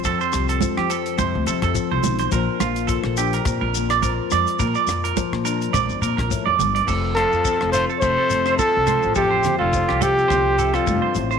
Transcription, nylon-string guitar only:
0, 0, Header, 1, 2, 480
1, 0, Start_track
1, 0, Key_signature, -1, "major"
1, 0, Tempo, 569801
1, 43, Time_signature, 4, 2, 24, 8
1, 9587, End_track
2, 0, Start_track
2, 0, Title_t, "Nylon-string guitar"
2, 0, Program_c, 0, 24
2, 0, Note_on_c, 0, 53, 61
2, 0, Note_on_c, 0, 60, 57
2, 30, Note_on_c, 0, 41, 72
2, 274, Note_on_c, 0, 67, 60
2, 299, Note_off_c, 0, 53, 0
2, 510, Note_on_c, 0, 53, 68
2, 748, Note_off_c, 0, 60, 0
2, 758, Note_on_c, 0, 60, 55
2, 991, Note_on_c, 0, 48, 69
2, 1238, Note_on_c, 0, 57, 58
2, 1462, Note_off_c, 0, 53, 0
2, 1465, Note_on_c, 0, 53, 61
2, 1477, Note_off_c, 0, 48, 0
2, 1932, Note_off_c, 0, 67, 0
2, 1934, Note_off_c, 0, 57, 0
2, 1951, Note_on_c, 0, 46, 73
2, 1954, Note_off_c, 0, 53, 0
2, 1956, Note_off_c, 0, 41, 0
2, 1957, Note_on_c, 0, 53, 60
2, 1960, Note_off_c, 0, 60, 0
2, 1962, Note_on_c, 0, 58, 62
2, 1970, Note_on_c, 0, 62, 59
2, 1974, Note_on_c, 0, 65, 73
2, 2197, Note_off_c, 0, 65, 0
2, 2200, Note_on_c, 0, 65, 61
2, 2439, Note_off_c, 0, 53, 0
2, 2442, Note_on_c, 0, 53, 66
2, 2677, Note_off_c, 0, 62, 0
2, 2680, Note_on_c, 0, 62, 53
2, 2913, Note_on_c, 0, 41, 69
2, 2916, Note_off_c, 0, 46, 0
2, 3161, Note_off_c, 0, 58, 0
2, 3172, Note_on_c, 0, 58, 57
2, 3400, Note_off_c, 0, 53, 0
2, 3403, Note_on_c, 0, 53, 60
2, 3853, Note_off_c, 0, 62, 0
2, 3859, Note_off_c, 0, 58, 0
2, 3876, Note_off_c, 0, 41, 0
2, 3882, Note_on_c, 0, 46, 68
2, 4102, Note_off_c, 0, 65, 0
2, 4113, Note_on_c, 0, 65, 63
2, 4347, Note_off_c, 0, 53, 0
2, 4350, Note_on_c, 0, 53, 69
2, 4589, Note_on_c, 0, 62, 56
2, 4831, Note_on_c, 0, 41, 65
2, 4839, Note_off_c, 0, 46, 0
2, 5078, Note_on_c, 0, 58, 61
2, 5308, Note_off_c, 0, 41, 0
2, 5311, Note_on_c, 0, 45, 60
2, 5553, Note_off_c, 0, 45, 0
2, 5557, Note_on_c, 0, 43, 66
2, 5767, Note_off_c, 0, 53, 0
2, 5767, Note_off_c, 0, 62, 0
2, 5772, Note_off_c, 0, 58, 0
2, 5783, Note_off_c, 0, 43, 0
2, 5787, Note_on_c, 0, 41, 70
2, 5796, Note_on_c, 0, 57, 58
2, 6032, Note_on_c, 0, 60, 52
2, 6274, Note_on_c, 0, 53, 56
2, 6275, Note_off_c, 0, 60, 0
2, 6278, Note_on_c, 0, 60, 60
2, 6755, Note_on_c, 0, 48, 64
2, 6759, Note_off_c, 0, 57, 0
2, 6762, Note_on_c, 0, 57, 55
2, 7226, Note_off_c, 0, 53, 0
2, 7230, Note_on_c, 0, 53, 57
2, 7237, Note_off_c, 0, 48, 0
2, 7695, Note_off_c, 0, 57, 0
2, 7713, Note_off_c, 0, 41, 0
2, 7715, Note_off_c, 0, 65, 0
2, 7723, Note_on_c, 0, 41, 70
2, 7729, Note_on_c, 0, 57, 55
2, 7959, Note_off_c, 0, 60, 0
2, 7980, Note_on_c, 0, 60, 58
2, 8206, Note_off_c, 0, 60, 0
2, 8209, Note_off_c, 0, 53, 0
2, 8213, Note_on_c, 0, 53, 63
2, 8216, Note_on_c, 0, 60, 60
2, 8684, Note_off_c, 0, 57, 0
2, 8686, Note_on_c, 0, 48, 62
2, 8693, Note_on_c, 0, 57, 59
2, 9157, Note_off_c, 0, 41, 0
2, 9161, Note_on_c, 0, 43, 58
2, 9391, Note_off_c, 0, 43, 0
2, 9394, Note_on_c, 0, 45, 61
2, 9587, Note_off_c, 0, 45, 0
2, 9587, Note_off_c, 0, 48, 0
2, 9587, Note_off_c, 0, 53, 0
2, 9587, Note_off_c, 0, 57, 0
2, 9587, Note_off_c, 0, 60, 0
2, 9587, End_track
0, 0, End_of_file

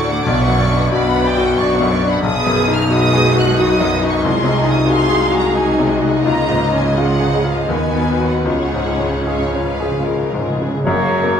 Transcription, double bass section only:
0, 0, Header, 1, 2, 480
1, 0, Start_track
1, 0, Tempo, 660066
1, 195, Time_signature, 3, 2, 24, 8
1, 4034, Tempo, 715990
1, 5474, Tempo, 788436
1, 7394, Tempo, 724638
1, 7754, End_track
2, 0, Start_track
2, 0, Title_t, "Double bass section"
2, 0, Program_c, 0, 48
2, 0, Note_on_c, 0, 38, 68
2, 140, Note_off_c, 0, 38, 0
2, 202, Note_on_c, 0, 35, 65
2, 625, Note_off_c, 0, 35, 0
2, 685, Note_on_c, 0, 35, 63
2, 1107, Note_off_c, 0, 35, 0
2, 1158, Note_on_c, 0, 35, 66
2, 1574, Note_off_c, 0, 35, 0
2, 1632, Note_on_c, 0, 35, 64
2, 3049, Note_off_c, 0, 35, 0
2, 3081, Note_on_c, 0, 36, 55
2, 4483, Note_off_c, 0, 36, 0
2, 4510, Note_on_c, 0, 37, 59
2, 5456, Note_off_c, 0, 37, 0
2, 5473, Note_on_c, 0, 39, 51
2, 5942, Note_off_c, 0, 39, 0
2, 5946, Note_on_c, 0, 37, 46
2, 7261, Note_off_c, 0, 37, 0
2, 7391, Note_on_c, 0, 30, 71
2, 7754, Note_off_c, 0, 30, 0
2, 7754, End_track
0, 0, End_of_file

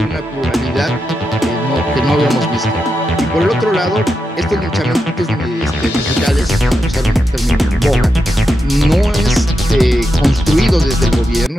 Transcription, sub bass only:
0, 0, Header, 1, 2, 480
1, 0, Start_track
1, 0, Key_signature, 1, "minor"
1, 0, Tempo, 441176
1, 1066, Time_signature, 4, 2, 24, 8
1, 12473, End_track
2, 0, Start_track
2, 0, Title_t, "Sub bass"
2, 0, Program_c, 0, 38
2, 6948, Note_on_c, 0, 28, 76
2, 7059, Note_off_c, 0, 28, 0
2, 7066, Note_on_c, 0, 28, 91
2, 7181, Note_off_c, 0, 28, 0
2, 7188, Note_on_c, 0, 28, 84
2, 7304, Note_off_c, 0, 28, 0
2, 7428, Note_on_c, 0, 28, 78
2, 7540, Note_off_c, 0, 28, 0
2, 7546, Note_on_c, 0, 28, 97
2, 7662, Note_off_c, 0, 28, 0
2, 7668, Note_on_c, 0, 28, 83
2, 7784, Note_off_c, 0, 28, 0
2, 7908, Note_on_c, 0, 28, 75
2, 8020, Note_off_c, 0, 28, 0
2, 8026, Note_on_c, 0, 28, 101
2, 8141, Note_off_c, 0, 28, 0
2, 8147, Note_on_c, 0, 28, 80
2, 8264, Note_off_c, 0, 28, 0
2, 8388, Note_on_c, 0, 28, 81
2, 8499, Note_off_c, 0, 28, 0
2, 8506, Note_on_c, 0, 28, 104
2, 8621, Note_off_c, 0, 28, 0
2, 8627, Note_on_c, 0, 28, 79
2, 8744, Note_off_c, 0, 28, 0
2, 8868, Note_on_c, 0, 28, 75
2, 8980, Note_off_c, 0, 28, 0
2, 8986, Note_on_c, 0, 28, 97
2, 9101, Note_off_c, 0, 28, 0
2, 9108, Note_on_c, 0, 28, 81
2, 9224, Note_off_c, 0, 28, 0
2, 9348, Note_on_c, 0, 28, 75
2, 9460, Note_off_c, 0, 28, 0
2, 9466, Note_on_c, 0, 28, 103
2, 9581, Note_off_c, 0, 28, 0
2, 9588, Note_on_c, 0, 28, 83
2, 9704, Note_off_c, 0, 28, 0
2, 9828, Note_on_c, 0, 28, 78
2, 9939, Note_off_c, 0, 28, 0
2, 9946, Note_on_c, 0, 28, 101
2, 10061, Note_off_c, 0, 28, 0
2, 10068, Note_on_c, 0, 28, 80
2, 10184, Note_off_c, 0, 28, 0
2, 10308, Note_on_c, 0, 28, 79
2, 10420, Note_off_c, 0, 28, 0
2, 10427, Note_on_c, 0, 28, 102
2, 10541, Note_off_c, 0, 28, 0
2, 10548, Note_on_c, 0, 28, 77
2, 10664, Note_off_c, 0, 28, 0
2, 10788, Note_on_c, 0, 28, 76
2, 10900, Note_off_c, 0, 28, 0
2, 10906, Note_on_c, 0, 28, 99
2, 11021, Note_off_c, 0, 28, 0
2, 11028, Note_on_c, 0, 28, 85
2, 11144, Note_off_c, 0, 28, 0
2, 11268, Note_on_c, 0, 28, 74
2, 11380, Note_off_c, 0, 28, 0
2, 11386, Note_on_c, 0, 28, 101
2, 11502, Note_off_c, 0, 28, 0
2, 11508, Note_on_c, 0, 28, 83
2, 11624, Note_off_c, 0, 28, 0
2, 11748, Note_on_c, 0, 28, 72
2, 11859, Note_off_c, 0, 28, 0
2, 11866, Note_on_c, 0, 28, 102
2, 11981, Note_off_c, 0, 28, 0
2, 11988, Note_on_c, 0, 28, 81
2, 12104, Note_off_c, 0, 28, 0
2, 12228, Note_on_c, 0, 28, 80
2, 12340, Note_off_c, 0, 28, 0
2, 12346, Note_on_c, 0, 28, 108
2, 12461, Note_off_c, 0, 28, 0
2, 12473, End_track
0, 0, End_of_file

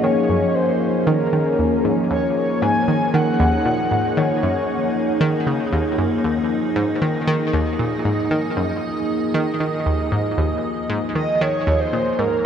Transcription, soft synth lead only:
0, 0, Header, 1, 2, 480
1, 0, Start_track
1, 0, Key_signature, -6, "minor"
1, 0, Tempo, 517241
1, 33, Time_signature, 4, 2, 24, 8
1, 11557, End_track
2, 0, Start_track
2, 0, Title_t, "Soft synth lead"
2, 0, Program_c, 0, 80
2, 28, Note_on_c, 0, 73, 97
2, 509, Note_on_c, 0, 72, 91
2, 523, Note_off_c, 0, 73, 0
2, 928, Note_off_c, 0, 72, 0
2, 928, Note_on_c, 0, 72, 58
2, 993, Note_on_c, 0, 70, 81
2, 1007, Note_off_c, 0, 72, 0
2, 1713, Note_off_c, 0, 70, 0
2, 1952, Note_on_c, 0, 73, 99
2, 2176, Note_off_c, 0, 73, 0
2, 2191, Note_on_c, 0, 73, 95
2, 2431, Note_on_c, 0, 80, 111
2, 2445, Note_off_c, 0, 73, 0
2, 2907, Note_off_c, 0, 80, 0
2, 2913, Note_on_c, 0, 78, 111
2, 3875, Note_on_c, 0, 73, 89
2, 3889, Note_off_c, 0, 78, 0
2, 4834, Note_off_c, 0, 73, 0
2, 10355, Note_on_c, 0, 75, 98
2, 10596, Note_on_c, 0, 73, 104
2, 10609, Note_off_c, 0, 75, 0
2, 10953, Note_on_c, 0, 72, 100
2, 10967, Note_off_c, 0, 73, 0
2, 11314, Note_on_c, 0, 70, 91
2, 11328, Note_off_c, 0, 72, 0
2, 11557, Note_off_c, 0, 70, 0
2, 11557, End_track
0, 0, End_of_file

